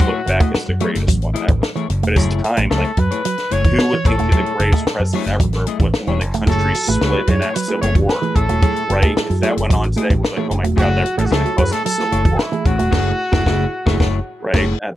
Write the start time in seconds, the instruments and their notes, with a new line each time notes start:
Already playing: trumpet F#4
0.00 clean electric guitar F#3 A3 E4 G#4 C#5, kick, closed hi-hat
0.26 fingered electric bass F#1, muted clean electric guitar stroke, closed hi-hat
0.40 clean electric guitar A3 E4 G#4 D#5, kick, closed hi-hat
0.53 muted clean electric guitar stroke, muted fingered electric bass stroke, snare
0.66 fingered electric bass F#2, muted clean electric guitar stroke
0.80 clean electric guitar F#3 A3 E4 G#4 C#5, closed hi-hat
0.93 fingered electric bass F#1, muted clean electric guitar stroke, snare, closed hi-hat
1.07 fingered electric bass A1, clean electric guitar F#3, muted clean electric guitar stroke, kick, closed hi-hat
1.22 closed hi-hat
1.33 clean electric guitar A3 E4 G#4 D#5, muted clean electric guitar stroke, closed hi-hat
1.48 fingered electric bass A1, clean electric guitar E3, muted clean electric guitar stroke, kick, closed hi-hat
1.61 muted clean electric guitar stroke, snare
1.76 clean electric guitar E3 A3 E4 G#4 C#5, closed hi-hat
1.89 fingered electric bass F#1, muted clean electric guitar stroke, closed hi-hat
2.03 fingered electric bass E1, clean electric guitar A3, muted clean electric guitar stroke, closed hi-hat
2.16 fingered electric bass F#1, clean electric guitar F#3 A3 E4 G#4 C#5, kick, closed hi-hat
2.44 muted clean electric guitar stroke, closed hi-hat
2.57 fingered electric bass A1, clean electric guitar A3, muted clean electric guitar stroke, closed hi-hat
2.70 fingered electric bass C#2, clean electric guitar A3 E4 G#4 C#5, trumpet A4, snare
2.85 closed hi-hat
2.97 fingered electric bass F#2, clean electric guitar F#3, trumpet B4, muted clean electric guitar stroke, kick, closed hi-hat
3.11 clean electric guitar A3 E4 G#4 C#5, closed hi-hat
3.24 clean electric guitar F#3, muted clean electric guitar stroke, closed hi-hat
3.38 snare, closed hi-hat
3.50 fingered electric bass F#1, clean electric guitar A3 E4 G#4 C#5, trumpet C#5, muted clean electric guitar stroke, closed hi-hat
3.64 clean electric guitar E3, muted clean electric guitar stroke, kick, closed hi-hat
3.78 muted clean electric guitar stroke, snare
3.91 clean electric guitar E3, muted clean electric guitar stroke
4.04 fingered electric bass A1, clean electric guitar A3 E4 G#4 C#5, trumpet A4, muted clean electric guitar stroke, kick, closed hi-hat
4.18 fingered electric bass E1, clean electric guitar A3 E4 G#4 C#5, closed hi-hat
4.31 clean electric guitar F#3 A3 E4 G#4 C#5, kick, closed hi-hat
4.46 closed hi-hat
4.59 fingered electric bass F#1, muted clean electric guitar stroke, closed hi-hat
4.72 clean electric guitar A3 E4 G#4 D#5, kick, closed hi-hat
4.86 muted fingered electric bass stroke, muted clean electric guitar stroke, snare
5.00 fingered electric bass F#2, muted clean electric guitar stroke
5.12 clean electric guitar F#3 A3 E4 G#4 C#5, open hi-hat
5.26 fingered electric bass F#1, muted clean electric guitar stroke, snare, closed hi-hat
5.40 fingered electric bass A1, clean electric guitar F#3, muted clean electric guitar stroke, kick, closed hi-hat
5.53 snare, closed hi-hat
5.67 clean electric guitar A3 E4 G#4 D#5, muted clean electric guitar stroke, closed hi-hat
5.80 fingered electric bass A1, clean electric guitar E3, muted clean electric guitar stroke, kick, closed hi-hat
5.94 muted clean electric guitar stroke, snare
6.07 fingered electric bass E1, clean electric guitar E3 A3 E4 G#4 C#5, closed hi-hat
6.21 fingered electric bass F#1, muted clean electric guitar stroke, closed hi-hat
6.34 fingered electric bass E1, clean electric guitar A3, muted clean electric guitar stroke, closed hi-hat
6.46 fingered electric bass F#1, clean electric guitar F#3 A3 E4 G#4 C#5, upright piano A3 E4 G#4, trumpet A4, kick, closed hi-hat
6.61 closed hi-hat
6.74 upright piano F#3, muted clean electric guitar stroke, closed hi-hat
6.87 fingered electric bass A1, upright piano A3 E4 G#4, clean electric guitar A3, trumpet B4, muted clean electric guitar stroke, closed hi-hat
7.01 fingered electric bass C#2, clean electric guitar A3 E4 G#4 C#5, upright piano E4 G#4, snare
7.15 upright piano F#3
7.27 fingered electric bass F#2, clean electric guitar F#3, upright piano E4 G#4, trumpet C#5, muted clean electric guitar stroke, kick, closed hi-hat
7.42 clean electric guitar A3 E4 G#4 C#5, closed hi-hat
7.55 clean electric guitar F#3, trumpet B4, muted clean electric guitar stroke, closed hi-hat
7.68 upright piano A3 E4 G#4, closed hi-hat
7.82 fingered electric bass F#1, clean electric guitar A3 E4 G#4 C#5, trumpet C#5, muted clean electric guitar stroke, closed hi-hat
7.95 clean electric guitar E3, upright piano F#3, muted clean electric guitar stroke, kick, closed hi-hat
8.09 trumpet B4, muted clean electric guitar stroke, snare
8.22 clean electric guitar E3, upright piano A3 E4 G#4, muted clean electric guitar stroke, closed hi-hat
8.35 fingered electric bass A1, clean electric guitar A3 E4 G#4 C#5, trumpet A4, muted clean electric guitar stroke, kick, closed hi-hat
8.49 fingered electric bass E1, upright piano F#3, clean electric guitar A3 E4 G#4 C#5, closed hi-hat
8.62 clean electric guitar F#3 A3 E4 G#4 C#5, upright piano A3 E4 G#4, kick, closed hi-hat
8.76 closed hi-hat
8.89 fingered electric bass F#1, upright piano F#3, muted clean electric guitar stroke, closed hi-hat
9.02 upright piano A3 E4 G#4, clean electric guitar A3 E4 G#4 D#5, kick, closed hi-hat
9.15 upright piano E4 G#4, muted clean electric guitar stroke, muted fingered electric bass stroke, snare
9.29 fingered electric bass F#2, upright piano F#3, muted clean electric guitar stroke, closed hi-hat
9.42 clean electric guitar F#3 A3 E4 G#4 C#5, upright piano E4 G#4, closed hi-hat
9.56 fingered electric bass F#1, muted clean electric guitar stroke, closed hi-hat
9.69 fingered electric bass A1, clean electric guitar F#3, upright piano F#3, muted clean electric guitar stroke, kick, closed hi-hat
9.84 closed hi-hat
9.96 upright piano A3 E4 G#4, clean electric guitar A3 E4 G#4 D#5, muted clean electric guitar stroke, closed hi-hat
10.10 fingered electric bass A1, clean electric guitar E3, upright piano E4 G#4, muted clean electric guitar stroke, kick, closed hi-hat
10.23 muted clean electric guitar stroke, snare
10.37 clean electric guitar E3 A3 E4 G#4 C#5, upright piano A3 E4 G#4
10.50 fingered electric bass F#1, muted clean electric guitar stroke, closed hi-hat
10.63 fingered electric bass E1, upright piano F#3, clean electric guitar A3, muted clean electric guitar stroke, closed hi-hat
10.76 fingered electric bass F#1, clean electric guitar F#3 A3 E4 G#4 C#5, upright piano A3 E4 G#4, trumpet F#4, kick, closed hi-hat
11.04 upright piano F#3, muted clean electric guitar stroke, closed hi-hat
11.17 fingered electric bass A1, upright piano A3 E4 G#4, clean electric guitar A3, trumpet A4, muted clean electric guitar stroke, closed hi-hat
11.26 trumpet F#4
11.31 fingered electric bass C#2, clean electric guitar A3 E4 G#4 C#5, upright piano E4 G#4, trumpet A4, snare
11.45 upright piano F#3, closed hi-hat
11.57 fingered electric bass F#2, clean electric guitar F#3, upright piano E4 G#4, trumpet B4, muted clean electric guitar stroke, kick, closed hi-hat
11.71 clean electric guitar A3 E4 G#4 C#5, trumpet A4, snare, closed hi-hat
11.84 clean electric guitar F#3, trumpet A4, muted clean electric guitar stroke, closed hi-hat
11.98 upright piano A3 E4 G#4, snare
12.12 fingered electric bass F#1, clean electric guitar A3 E4 G#4 C#5, muted clean electric guitar stroke, closed hi-hat
12.25 clean electric guitar E3, upright piano F#3, muted clean electric guitar stroke, kick, closed hi-hat
12.39 trumpet E4, muted clean electric guitar stroke, snare
12.52 clean electric guitar E3, upright piano A3 E4 G#4, muted clean electric guitar stroke, closed hi-hat
12.65 fingered electric bass A1, clean electric guitar A3 E4 G#4 C#5, trumpet F#4, muted clean electric guitar stroke, kick, closed hi-hat
12.78 fingered electric bass E1, upright piano F#3, clean electric guitar A3 E4 G#4 C#5, closed hi-hat
12.91 fingered electric bass F#1, clean electric guitar A3 E4 G#4 C#5, upright piano A3 E4 G#4, kick, snare, crash
13.32 fingered electric bass F#1, upright piano A3 E4 G#4, clean electric guitar A3 E4 G#4, kick, snare
13.45 fingered electric bass F#1, clean electric guitar A3 E4 G#4, upright piano E4 G#4, kick, snare
13.86 fingered electric bass F#1, clean electric guitar A3 E4 G#4 C#5, upright piano E4 G#4, kick, snare
13.99 fingered electric bass F#1, clean electric guitar A3 E4 G#4 C#5, kick, snare
14.53 fingered electric bass F#1, upright piano A3 E4 G#4, clean electric guitar A3 E4 G#4 C#5, kick, snare, crash